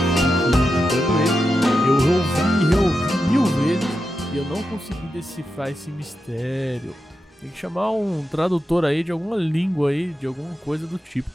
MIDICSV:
0, 0, Header, 1, 6, 480
1, 0, Start_track
1, 0, Tempo, 730816
1, 351, Time_signature, 6, 3, 24, 8
1, 6950, End_track
2, 0, Start_track
2, 0, Title_t, "Lead electric guitar"
2, 0, Program_c, 0, 29
2, 0, Note_on_c, 0, 72, 79
2, 104, Note_off_c, 0, 72, 0
2, 111, Note_on_c, 0, 77, 69
2, 343, Note_off_c, 0, 77, 0
2, 355, Note_on_c, 0, 75, 81
2, 585, Note_off_c, 0, 75, 0
2, 591, Note_on_c, 0, 72, 77
2, 823, Note_off_c, 0, 72, 0
2, 842, Note_on_c, 0, 77, 63
2, 1069, Note_off_c, 0, 77, 0
2, 1085, Note_on_c, 0, 75, 75
2, 1310, Note_off_c, 0, 75, 0
2, 1329, Note_on_c, 0, 72, 84
2, 1552, Note_off_c, 0, 72, 0
2, 1565, Note_on_c, 0, 77, 74
2, 1789, Note_off_c, 0, 77, 0
2, 1800, Note_on_c, 0, 75, 83
2, 2027, Note_off_c, 0, 75, 0
2, 2041, Note_on_c, 0, 72, 70
2, 2267, Note_off_c, 0, 72, 0
2, 2281, Note_on_c, 0, 72, 78
2, 3112, Note_off_c, 0, 72, 0
2, 4199, Note_on_c, 0, 84, 85
2, 4309, Note_off_c, 0, 84, 0
2, 4317, Note_on_c, 0, 81, 72
2, 4428, Note_off_c, 0, 81, 0
2, 4435, Note_on_c, 0, 86, 71
2, 4547, Note_off_c, 0, 86, 0
2, 4559, Note_on_c, 0, 84, 77
2, 4669, Note_off_c, 0, 84, 0
2, 4679, Note_on_c, 0, 81, 77
2, 4789, Note_off_c, 0, 81, 0
2, 4807, Note_on_c, 0, 86, 74
2, 4916, Note_off_c, 0, 86, 0
2, 4916, Note_on_c, 0, 84, 68
2, 5028, Note_off_c, 0, 84, 0
2, 5043, Note_on_c, 0, 81, 72
2, 5152, Note_off_c, 0, 81, 0
2, 5162, Note_on_c, 0, 86, 69
2, 5280, Note_off_c, 0, 86, 0
2, 5280, Note_on_c, 0, 84, 67
2, 5407, Note_off_c, 0, 84, 0
2, 5407, Note_on_c, 0, 81, 66
2, 5514, Note_off_c, 0, 81, 0
2, 5523, Note_on_c, 0, 86, 73
2, 5632, Note_off_c, 0, 86, 0
2, 5645, Note_on_c, 0, 82, 82
2, 6102, Note_off_c, 0, 82, 0
2, 6950, End_track
3, 0, Start_track
3, 0, Title_t, "Tonewheel organ"
3, 0, Program_c, 1, 16
3, 0, Note_on_c, 1, 58, 59
3, 0, Note_on_c, 1, 63, 55
3, 0, Note_on_c, 1, 65, 56
3, 0, Note_on_c, 1, 67, 64
3, 324, Note_off_c, 1, 67, 0
3, 325, Note_off_c, 1, 65, 0
3, 327, Note_off_c, 1, 58, 0
3, 329, Note_off_c, 1, 63, 0
3, 6950, End_track
4, 0, Start_track
4, 0, Title_t, "Clean electric guitar"
4, 0, Program_c, 2, 27
4, 0, Note_on_c, 2, 53, 60
4, 0, Note_on_c, 2, 58, 66
4, 0, Note_on_c, 2, 63, 72
4, 0, Note_on_c, 2, 67, 67
4, 95, Note_off_c, 2, 67, 0
4, 100, Note_off_c, 2, 63, 0
4, 102, Note_off_c, 2, 58, 0
4, 103, Note_on_c, 2, 67, 69
4, 104, Note_off_c, 2, 53, 0
4, 108, Note_on_c, 2, 63, 59
4, 110, Note_on_c, 2, 58, 60
4, 112, Note_on_c, 2, 53, 59
4, 336, Note_off_c, 2, 53, 0
4, 343, Note_off_c, 2, 58, 0
4, 343, Note_off_c, 2, 67, 0
4, 344, Note_on_c, 2, 53, 65
4, 345, Note_off_c, 2, 63, 0
4, 345, Note_on_c, 2, 57, 69
4, 347, Note_on_c, 2, 60, 74
4, 351, Note_on_c, 2, 67, 73
4, 580, Note_off_c, 2, 67, 0
4, 583, Note_off_c, 2, 60, 0
4, 584, Note_off_c, 2, 57, 0
4, 587, Note_off_c, 2, 53, 0
4, 588, Note_on_c, 2, 67, 62
4, 590, Note_on_c, 2, 60, 57
4, 592, Note_on_c, 2, 57, 55
4, 595, Note_on_c, 2, 53, 52
4, 818, Note_off_c, 2, 53, 0
4, 823, Note_off_c, 2, 57, 0
4, 825, Note_off_c, 2, 60, 0
4, 825, Note_off_c, 2, 67, 0
4, 826, Note_on_c, 2, 53, 66
4, 830, Note_on_c, 2, 57, 59
4, 832, Note_on_c, 2, 60, 61
4, 833, Note_on_c, 2, 67, 62
4, 1055, Note_off_c, 2, 67, 0
4, 1057, Note_off_c, 2, 60, 0
4, 1060, Note_off_c, 2, 57, 0
4, 1063, Note_off_c, 2, 53, 0
4, 1063, Note_on_c, 2, 67, 69
4, 1065, Note_on_c, 2, 60, 62
4, 1068, Note_on_c, 2, 57, 63
4, 1071, Note_on_c, 2, 53, 57
4, 1298, Note_off_c, 2, 53, 0
4, 1303, Note_off_c, 2, 57, 0
4, 1303, Note_off_c, 2, 60, 0
4, 1306, Note_off_c, 2, 67, 0
4, 1306, Note_on_c, 2, 53, 65
4, 1310, Note_on_c, 2, 57, 63
4, 1311, Note_on_c, 2, 60, 67
4, 1313, Note_on_c, 2, 67, 67
4, 1536, Note_off_c, 2, 67, 0
4, 1537, Note_off_c, 2, 60, 0
4, 1543, Note_off_c, 2, 57, 0
4, 1544, Note_on_c, 2, 67, 64
4, 1545, Note_off_c, 2, 53, 0
4, 1545, Note_on_c, 2, 60, 63
4, 1551, Note_on_c, 2, 57, 60
4, 1553, Note_on_c, 2, 53, 57
4, 1777, Note_off_c, 2, 53, 0
4, 1780, Note_off_c, 2, 57, 0
4, 1782, Note_off_c, 2, 60, 0
4, 1783, Note_off_c, 2, 67, 0
4, 1785, Note_on_c, 2, 53, 67
4, 1788, Note_on_c, 2, 57, 75
4, 1789, Note_on_c, 2, 60, 69
4, 1791, Note_on_c, 2, 67, 79
4, 2017, Note_off_c, 2, 67, 0
4, 2021, Note_off_c, 2, 60, 0
4, 2024, Note_off_c, 2, 53, 0
4, 2024, Note_off_c, 2, 57, 0
4, 2025, Note_on_c, 2, 67, 59
4, 2029, Note_on_c, 2, 60, 61
4, 2032, Note_on_c, 2, 53, 51
4, 2032, Note_on_c, 2, 57, 54
4, 2261, Note_off_c, 2, 53, 0
4, 2266, Note_off_c, 2, 57, 0
4, 2266, Note_off_c, 2, 60, 0
4, 2266, Note_off_c, 2, 67, 0
4, 2269, Note_on_c, 2, 53, 58
4, 2274, Note_on_c, 2, 57, 64
4, 2274, Note_on_c, 2, 60, 62
4, 2275, Note_on_c, 2, 67, 62
4, 2500, Note_off_c, 2, 67, 0
4, 2505, Note_off_c, 2, 60, 0
4, 2508, Note_off_c, 2, 53, 0
4, 2508, Note_off_c, 2, 57, 0
4, 2508, Note_on_c, 2, 67, 71
4, 2513, Note_on_c, 2, 60, 61
4, 2515, Note_on_c, 2, 53, 54
4, 2516, Note_on_c, 2, 57, 62
4, 2738, Note_off_c, 2, 53, 0
4, 2743, Note_off_c, 2, 57, 0
4, 2743, Note_off_c, 2, 60, 0
4, 2745, Note_on_c, 2, 53, 65
4, 2747, Note_off_c, 2, 67, 0
4, 2751, Note_on_c, 2, 57, 60
4, 2751, Note_on_c, 2, 60, 67
4, 2754, Note_on_c, 2, 67, 75
4, 2978, Note_off_c, 2, 67, 0
4, 2981, Note_off_c, 2, 60, 0
4, 2982, Note_off_c, 2, 57, 0
4, 2986, Note_off_c, 2, 53, 0
4, 2986, Note_on_c, 2, 67, 70
4, 2989, Note_on_c, 2, 60, 61
4, 2990, Note_on_c, 2, 57, 61
4, 2995, Note_on_c, 2, 53, 54
4, 3217, Note_off_c, 2, 53, 0
4, 3222, Note_off_c, 2, 57, 0
4, 3223, Note_off_c, 2, 67, 0
4, 3225, Note_on_c, 2, 53, 67
4, 3225, Note_on_c, 2, 58, 73
4, 3226, Note_off_c, 2, 60, 0
4, 3229, Note_on_c, 2, 63, 72
4, 3231, Note_on_c, 2, 67, 73
4, 3458, Note_off_c, 2, 67, 0
4, 3459, Note_off_c, 2, 63, 0
4, 3462, Note_off_c, 2, 58, 0
4, 3466, Note_off_c, 2, 53, 0
4, 3466, Note_on_c, 2, 67, 64
4, 3467, Note_on_c, 2, 63, 59
4, 3470, Note_on_c, 2, 58, 53
4, 3474, Note_on_c, 2, 53, 56
4, 3696, Note_off_c, 2, 53, 0
4, 3701, Note_off_c, 2, 58, 0
4, 3701, Note_off_c, 2, 63, 0
4, 3704, Note_off_c, 2, 67, 0
4, 3704, Note_on_c, 2, 53, 65
4, 3708, Note_on_c, 2, 63, 62
4, 3709, Note_on_c, 2, 58, 65
4, 3712, Note_on_c, 2, 67, 73
4, 3936, Note_off_c, 2, 67, 0
4, 3939, Note_off_c, 2, 63, 0
4, 3941, Note_off_c, 2, 58, 0
4, 3942, Note_off_c, 2, 53, 0
4, 3944, Note_on_c, 2, 67, 72
4, 3946, Note_on_c, 2, 63, 66
4, 3949, Note_on_c, 2, 58, 62
4, 3950, Note_on_c, 2, 53, 55
4, 4170, Note_off_c, 2, 53, 0
4, 4176, Note_off_c, 2, 58, 0
4, 4177, Note_off_c, 2, 63, 0
4, 4178, Note_on_c, 2, 53, 57
4, 4182, Note_off_c, 2, 67, 0
4, 4184, Note_on_c, 2, 58, 62
4, 4185, Note_on_c, 2, 63, 63
4, 4190, Note_on_c, 2, 67, 69
4, 4412, Note_off_c, 2, 67, 0
4, 4415, Note_off_c, 2, 63, 0
4, 4416, Note_off_c, 2, 58, 0
4, 4419, Note_off_c, 2, 53, 0
4, 4419, Note_on_c, 2, 67, 70
4, 4423, Note_on_c, 2, 63, 63
4, 4424, Note_on_c, 2, 58, 60
4, 4427, Note_on_c, 2, 53, 53
4, 4654, Note_off_c, 2, 53, 0
4, 4656, Note_off_c, 2, 58, 0
4, 4659, Note_off_c, 2, 63, 0
4, 4662, Note_off_c, 2, 67, 0
4, 4662, Note_on_c, 2, 53, 68
4, 4664, Note_on_c, 2, 58, 74
4, 4667, Note_on_c, 2, 63, 73
4, 4669, Note_on_c, 2, 67, 76
4, 4893, Note_off_c, 2, 67, 0
4, 4898, Note_off_c, 2, 63, 0
4, 4899, Note_off_c, 2, 58, 0
4, 4901, Note_on_c, 2, 67, 59
4, 4903, Note_off_c, 2, 53, 0
4, 4906, Note_on_c, 2, 63, 56
4, 4907, Note_on_c, 2, 58, 54
4, 4910, Note_on_c, 2, 53, 50
4, 5132, Note_off_c, 2, 53, 0
4, 5134, Note_off_c, 2, 58, 0
4, 5136, Note_off_c, 2, 63, 0
4, 5139, Note_off_c, 2, 67, 0
4, 5140, Note_on_c, 2, 53, 59
4, 5142, Note_on_c, 2, 58, 60
4, 5144, Note_on_c, 2, 63, 59
4, 5147, Note_on_c, 2, 67, 61
4, 5374, Note_off_c, 2, 67, 0
4, 5378, Note_off_c, 2, 63, 0
4, 5380, Note_off_c, 2, 58, 0
4, 5382, Note_on_c, 2, 67, 66
4, 5383, Note_off_c, 2, 53, 0
4, 5386, Note_on_c, 2, 63, 62
4, 5388, Note_on_c, 2, 58, 57
4, 5391, Note_on_c, 2, 53, 54
4, 5613, Note_off_c, 2, 53, 0
4, 5618, Note_off_c, 2, 58, 0
4, 5620, Note_off_c, 2, 63, 0
4, 5621, Note_on_c, 2, 53, 54
4, 5622, Note_off_c, 2, 67, 0
4, 5626, Note_on_c, 2, 58, 56
4, 5628, Note_on_c, 2, 63, 61
4, 5630, Note_on_c, 2, 67, 62
4, 5857, Note_off_c, 2, 67, 0
4, 5861, Note_off_c, 2, 63, 0
4, 5862, Note_off_c, 2, 58, 0
4, 5864, Note_off_c, 2, 53, 0
4, 5865, Note_on_c, 2, 67, 62
4, 5869, Note_on_c, 2, 58, 57
4, 5869, Note_on_c, 2, 63, 59
4, 5874, Note_on_c, 2, 53, 50
4, 6106, Note_off_c, 2, 67, 0
4, 6108, Note_off_c, 2, 63, 0
4, 6109, Note_off_c, 2, 58, 0
4, 6111, Note_off_c, 2, 53, 0
4, 6950, End_track
5, 0, Start_track
5, 0, Title_t, "Fingered electric bass"
5, 0, Program_c, 3, 33
5, 0, Note_on_c, 3, 41, 81
5, 243, Note_off_c, 3, 41, 0
5, 345, Note_on_c, 3, 41, 79
5, 440, Note_off_c, 3, 41, 0
5, 469, Note_on_c, 3, 41, 72
5, 562, Note_off_c, 3, 41, 0
5, 710, Note_on_c, 3, 45, 76
5, 1175, Note_off_c, 3, 45, 0
5, 1306, Note_on_c, 3, 41, 74
5, 1679, Note_off_c, 3, 41, 0
5, 1786, Note_on_c, 3, 41, 82
5, 1880, Note_off_c, 3, 41, 0
5, 1905, Note_on_c, 3, 41, 66
5, 1999, Note_off_c, 3, 41, 0
5, 2146, Note_on_c, 3, 45, 82
5, 2612, Note_off_c, 3, 45, 0
5, 2748, Note_on_c, 3, 41, 76
5, 3120, Note_off_c, 3, 41, 0
5, 3227, Note_on_c, 3, 41, 77
5, 3320, Note_off_c, 3, 41, 0
5, 3348, Note_on_c, 3, 41, 68
5, 3441, Note_off_c, 3, 41, 0
5, 3585, Note_on_c, 3, 43, 79
5, 4051, Note_off_c, 3, 43, 0
5, 4186, Note_on_c, 3, 41, 77
5, 4559, Note_off_c, 3, 41, 0
5, 4663, Note_on_c, 3, 41, 71
5, 4758, Note_off_c, 3, 41, 0
5, 4786, Note_on_c, 3, 41, 62
5, 4879, Note_off_c, 3, 41, 0
5, 5020, Note_on_c, 3, 43, 72
5, 5489, Note_off_c, 3, 43, 0
5, 5623, Note_on_c, 3, 41, 72
5, 5998, Note_off_c, 3, 41, 0
5, 6950, End_track
6, 0, Start_track
6, 0, Title_t, "Drums"
6, 107, Note_on_c, 9, 42, 57
6, 173, Note_off_c, 9, 42, 0
6, 347, Note_on_c, 9, 42, 73
6, 348, Note_on_c, 9, 36, 88
6, 412, Note_off_c, 9, 42, 0
6, 414, Note_off_c, 9, 36, 0
6, 587, Note_on_c, 9, 42, 55
6, 652, Note_off_c, 9, 42, 0
6, 824, Note_on_c, 9, 42, 52
6, 890, Note_off_c, 9, 42, 0
6, 1062, Note_on_c, 9, 42, 65
6, 1070, Note_on_c, 9, 38, 88
6, 1128, Note_off_c, 9, 42, 0
6, 1136, Note_off_c, 9, 38, 0
6, 1307, Note_on_c, 9, 42, 51
6, 1372, Note_off_c, 9, 42, 0
6, 1542, Note_on_c, 9, 42, 52
6, 1608, Note_off_c, 9, 42, 0
6, 1786, Note_on_c, 9, 42, 66
6, 1787, Note_on_c, 9, 36, 91
6, 1852, Note_off_c, 9, 42, 0
6, 1853, Note_off_c, 9, 36, 0
6, 2024, Note_on_c, 9, 42, 50
6, 2089, Note_off_c, 9, 42, 0
6, 2265, Note_on_c, 9, 42, 49
6, 2331, Note_off_c, 9, 42, 0
6, 2502, Note_on_c, 9, 42, 64
6, 2510, Note_on_c, 9, 38, 82
6, 2567, Note_off_c, 9, 42, 0
6, 2575, Note_off_c, 9, 38, 0
6, 2747, Note_on_c, 9, 42, 50
6, 2812, Note_off_c, 9, 42, 0
6, 2987, Note_on_c, 9, 42, 52
6, 3053, Note_off_c, 9, 42, 0
6, 3228, Note_on_c, 9, 36, 91
6, 3229, Note_on_c, 9, 42, 65
6, 3294, Note_off_c, 9, 36, 0
6, 3295, Note_off_c, 9, 42, 0
6, 3474, Note_on_c, 9, 42, 52
6, 3539, Note_off_c, 9, 42, 0
6, 3711, Note_on_c, 9, 42, 52
6, 3776, Note_off_c, 9, 42, 0
6, 3952, Note_on_c, 9, 42, 70
6, 4017, Note_off_c, 9, 42, 0
6, 4187, Note_on_c, 9, 42, 51
6, 4252, Note_off_c, 9, 42, 0
6, 4430, Note_on_c, 9, 42, 53
6, 4496, Note_off_c, 9, 42, 0
6, 4665, Note_on_c, 9, 36, 86
6, 4665, Note_on_c, 9, 42, 70
6, 4731, Note_off_c, 9, 36, 0
6, 4731, Note_off_c, 9, 42, 0
6, 4905, Note_on_c, 9, 42, 53
6, 4970, Note_off_c, 9, 42, 0
6, 5148, Note_on_c, 9, 42, 51
6, 5213, Note_off_c, 9, 42, 0
6, 5398, Note_on_c, 9, 38, 41
6, 5463, Note_off_c, 9, 38, 0
6, 5628, Note_on_c, 9, 48, 53
6, 5694, Note_off_c, 9, 48, 0
6, 5753, Note_on_c, 9, 47, 51
6, 5819, Note_off_c, 9, 47, 0
6, 5872, Note_on_c, 9, 45, 70
6, 5938, Note_off_c, 9, 45, 0
6, 5989, Note_on_c, 9, 43, 61
6, 6055, Note_off_c, 9, 43, 0
6, 6950, End_track
0, 0, End_of_file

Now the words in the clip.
porque editando ele, eu reouvi e reouvi mil vezes e eu não consegui decifrar esse mistério. Tem que chamar um tradutor aí de alguma língua aí, de alguma coisa do tipo,